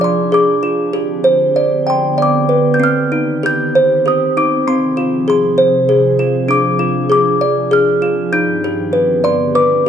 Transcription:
0.00 0.89 F3 medium
0.00 0.32 D4 medium
0.00 0.91 D4 medium
0.00 0.62 F4 medium
0.00 0.31 G#4 medium
0.00 0.89 G#4 medium
0.00 0.94 D5 medium
0.04 0.17 C6 medium
0.32 0.94 G#4 medium
0.32 2.15 D6 medium
0.63 0.94 F4 medium
0.92 1.54 D3 medium
0.92 1.54 C4 medium
0.92 2.78 G4 medium
0.92 1.55 G4 medium
1.24 1.55 C5 medium
1.56 2.79 D3 medium
1.56 2.79 B3 medium
1.56 2.17 D5 medium
1.87 2.80 G5 medium
1.87 2.20 C6 medium
2.18 2.80 D5 medium
2.22 2.77 D6 medium
2.49 2.80 B4 medium
2.74 2.81 G6 medium
2.80 4.65 D#3 medium
2.80 4.05 C4 medium
2.80 6.47 C4 medium
2.80 4.65 G4 medium
2.80 3.46 F6 medium
3.12 4.36 D#4 medium
3.43 4.04 G4 medium
3.43 4.03 G6 loud
3.75 4.68 C5 medium
4.06 4.67 G4 medium
4.06 4.38 D#6 medium
4.37 4.67 D#4 medium
4.37 4.68 D6 medium
4.67 6.48 C3 medium
4.67 6.48 F3 medium
4.67 5.89 C4 medium
4.67 8.29 G#4 medium
4.67 5.28 C6 medium
4.97 6.18 F4 medium
5.28 5.88 G#4 medium
5.28 6.16 C6 medium
5.58 6.49 C5 medium
5.89 6.50 G#4 medium
6.19 6.50 F4 medium
6.48 8.31 F3 medium
6.48 7.71 D4 medium
6.48 8.31 D4 medium
6.48 7.10 D6 medium
6.79 8.01 F4 medium
7.09 7.70 G#4 medium
7.09 7.74 D6 medium
7.41 8.32 D5 medium
7.71 8.32 G#4 medium
7.71 8.35 F6 medium
8.02 8.32 F4 medium
8.32 8.93 G2 medium
8.32 8.93 D#3 medium
8.32 8.93 C4 medium
8.32 8.94 D#4 medium
8.32 8.92 G4 medium
8.32 9.27 G6 medium
8.64 8.94 G4 medium
8.92 9.88 D3 medium
8.92 9.88 B3 medium
8.92 9.88 G4 medium
8.92 9.54 B4 medium
9.24 9.88 D5 medium
9.24 9.56 C6 medium
9.55 9.88 B4 medium
9.55 9.88 D6 medium

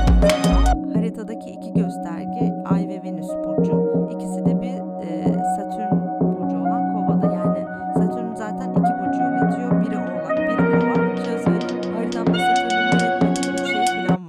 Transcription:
0.00 0.72 F#3 medium
0.00 0.73 B3 medium
0.00 2.17 C#4 medium
0.00 0.73 D#4 medium
0.00 1.90 D#5 medium
0.07 kick loud
0.07 low bongo medium
0.22 0.63 D#5 medium
0.22 low bongo medium
0.29 0.91 C#4 medium
0.29 finger snap medium
0.29 closed hi-hat medium
0.44 closed hi-hat medium
0.44 low bongo medium
0.51 0.72 G#1 medium
0.66 0.73 F#5 medium
0.66 closed hi-hat soft
0.73 14.16 F#3 medium
0.73 2.22 D#4 medium
0.73 closed hi-hat medium
0.87 8.81 D#4 medium
0.87 7.74 C#5 medium
0.95 low bongo medium
1.10 closed hi-hat soft
1.17 9.01 F#5 medium
1.17 closed hi-hat soft
1.31 closed hi-hat soft
1.61 closed hi-hat soft
1.75 low bongo medium
1.82 2.06 F#5 medium
2.04 closed hi-hat soft
2.19 2.42 F#5 medium
2.19 closed hi-hat medium
2.41 closed hi-hat soft
2.41 low bongo medium
2.48 closed hi-hat medium
2.70 low bongo medium
2.85 closed hi-hat medium
2.92 closed hi-hat soft
3.07 closed hi-hat soft
3.29 3.56 D#5 medium
3.36 closed hi-hat medium
3.58 4.02 A#4 medium
3.58 low bongo medium
3.72 low bongo soft
3.79 closed hi-hat soft
3.94 closed hi-hat medium
3.94 low bongo soft
4.16 closed hi-hat soft
4.24 closed hi-hat medium
4.46 low bongo medium
4.60 closed hi-hat medium
4.67 closed hi-hat soft
4.82 closed hi-hat soft
5.11 closed hi-hat medium
5.26 low bongo medium
5.33 5.56 F#5 medium
5.55 closed hi-hat soft
5.69 5.92 F#5 medium
5.69 closed hi-hat soft
5.92 closed hi-hat soft
5.92 low bongo medium
5.99 closed hi-hat soft
6.21 7.69 F#4 medium
6.21 low bongo medium
6.35 closed hi-hat soft
6.43 7.91 C#4 medium
6.43 closed hi-hat soft
6.57 closed hi-hat soft
6.65 7.01 F#5 medium
6.86 closed hi-hat soft
7.08 low bongo medium
7.23 7.64 D#5 medium
7.23 low bongo soft
7.30 closed hi-hat soft
7.44 closed hi-hat soft
7.44 low bongo soft
7.67 7.80 F#5 medium
7.67 closed hi-hat soft
7.74 closed hi-hat soft
7.96 9.44 F#3 medium
7.96 low bongo medium
8.10 closed hi-hat soft
8.18 closed hi-hat soft
8.25 14.16 C#4 medium
8.32 closed hi-hat soft
8.54 14.16 B3 medium
8.61 12.53 D#5 medium
8.61 closed hi-hat soft
8.76 low bongo medium
8.83 9.07 F#5 medium
9.05 10.54 C#4 medium
9.05 closed hi-hat soft
9.20 9.42 F#5 medium
9.20 closed hi-hat soft
9.42 closed hi-hat soft
9.42 low bongo medium
9.49 closed hi-hat soft
9.71 low bongo medium
9.85 closed hi-hat soft
9.93 closed hi-hat soft
10.07 closed hi-hat soft
10.29 10.57 D#5 medium
10.37 11.85 D#4 soft
10.37 closed hi-hat soft
10.58 11.02 A#4 medium
10.58 low bongo medium
10.73 low bongo soft
10.80 12.29 B3 medium
10.80 closed hi-hat soft
10.95 closed hi-hat soft
10.95 low bongo soft
11.17 closed hi-hat soft
11.24 closed hi-hat medium
11.46 12.95 F4 medium
11.46 low bongo medium
11.61 closed hi-hat medium
11.69 closed hi-hat medium
11.83 closed hi-hat soft
12.12 closed hi-hat soft
12.27 low bongo medium
12.34 12.57 F#5 medium
12.40 14.16 C#5 medium
12.56 closed hi-hat soft
12.70 12.93 F#5 medium
12.70 closed hi-hat soft
12.92 closed hi-hat soft
12.92 low bongo medium
12.99 closed hi-hat medium
13.21 14.16 C#4 medium
13.21 low bongo medium
13.36 closed hi-hat medium
13.43 closed hi-hat medium
13.58 closed hi-hat soft
13.65 14.01 F#5 medium
13.87 closed hi-hat medium
14.09 low bongo medium

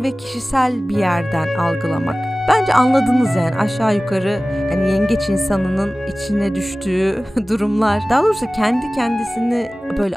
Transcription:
0.00 0.98 G#2 medium
0.00 0.57 C#4 medium
0.00 0.98 F4 medium
0.00 0.36 B4 medium
0.00 0.23 C#5 soft
0.24 1.30 C#5 soft
0.58 1.71 C#4 soft
0.93 3.29 A2 medium
0.93 2.13 C#5 medium
1.31 2.50 C#5 soft
1.72 2.86 C#4 soft
2.11 3.29 F#4 soft
2.11 3.27 F#5 medium
2.51 3.29 C#5 soft
2.88 3.29 C#4 soft
3.24 4.43 B2 medium
3.24 3.53 E5 medium
3.53 3.83 C#5 medium
3.61 7.51 G#3 soft
3.82 4.11 D5 medium
3.99 4.75 G#4 soft
3.99 4.43 B4 soft
4.09 4.40 C#5 medium
4.37 7.93 C#2 soft
4.37 5.58 D5 medium
4.77 5.93 G#4 soft
5.16 6.31 C#4 soft
5.55 6.70 F4 soft
5.55 7.31 C#5 medium
5.95 7.09 G#4 soft
6.33 7.48 C#4 soft
6.71 7.94 F4 soft
7.10 7.94 G#4 soft
7.49 8.62 C#4 soft
7.87 10.03 F#2 soft
7.87 8.47 A5 medium
8.26 9.34 A4 soft
8.45 8.75 F#5 medium
8.63 9.71 C#4 soft
8.74 9.02 A5 medium
9.00 10.03 F#4 soft
9.00 9.28 G#5 medium
9.27 9.55 F#5 medium
9.35 10.03 A4 soft
9.54 9.80 E5 medium
9.72 10.03 C#4 soft
9.81 10.03 C#5 medium

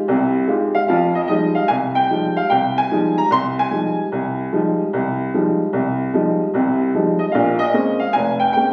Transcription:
0.08 0.43 C2 medium
0.08 0.43 C3 medium
0.48 0.76 G#3 medium
0.48 0.77 D#4 soft
0.48 0.77 F4 soft
0.48 0.77 G4 medium
0.75 0.80 F5 medium
0.88 1.24 F2 medium
0.88 1.24 F3 medium
0.88 1.14 F5 medium
1.15 1.26 D#5 medium
1.28 1.58 F3 medium
1.28 1.58 G3 soft
1.28 1.58 G#3 soft
1.28 1.58 D#4 medium
1.28 1.56 D#5 medium
1.55 1.69 F5 medium
1.68 2.05 C2 medium
1.68 1.74 G#5 medium
1.95 2.33 G5 medium
2.11 2.39 F3 soft
2.11 2.39 G3 soft
2.11 2.39 G#3 soft
2.11 2.39 D#4 soft
2.37 2.50 F5 medium
2.50 2.86 C2 medium
2.50 2.75 G5 medium
2.78 3.15 G#5 medium
2.91 3.19 F3 medium
2.91 3.19 G3 soft
2.91 3.19 G#3 medium
2.91 3.19 D#4 medium
3.18 3.30 A#5 medium
3.30 3.66 C2 medium
3.30 3.38 C6 medium
3.59 4.75 G#5 medium
3.71 3.99 F3 soft
3.71 3.99 G3 soft
3.71 4.00 G#3 soft
3.71 4.00 D#4 soft
4.12 4.47 C2 medium
4.52 4.80 F3 medium
4.52 4.81 G3 soft
4.52 4.81 G#3 soft
4.52 4.81 D#4 medium
4.93 5.28 C2 medium
5.34 5.62 F3 soft
5.34 5.62 G3 soft
5.34 5.62 G#3 soft
5.34 5.62 D#4 soft
5.73 6.08 C2 medium
6.14 6.42 F3 soft
6.14 6.42 G3 soft
6.14 6.42 G#3 soft
6.14 6.42 D#4 medium
6.54 6.89 C2 medium
6.54 6.88 C3 medium
6.94 7.22 F3 soft
6.94 7.22 G3 soft
6.94 7.22 G#3 soft
6.94 7.22 D#4 soft
7.19 7.32 D#5 medium
7.32 7.69 A#1 medium
7.32 7.69 A#2 medium
7.32 7.58 F5 medium
7.59 8.01 D#5 medium
7.74 8.02 G#3 medium
7.74 8.02 A#3 soft
7.74 8.02 C4 soft
7.74 8.02 C#4 medium
8.00 8.14 F5 medium
8.13 8.50 F1 medium
8.13 8.41 G#5 medium
8.40 8.51 G5 medium
8.53 8.72 G#3 soft
8.53 8.72 A#3 soft
8.53 8.72 C4 soft
8.53 8.72 G5 medium
8.57 8.72 C#4 soft

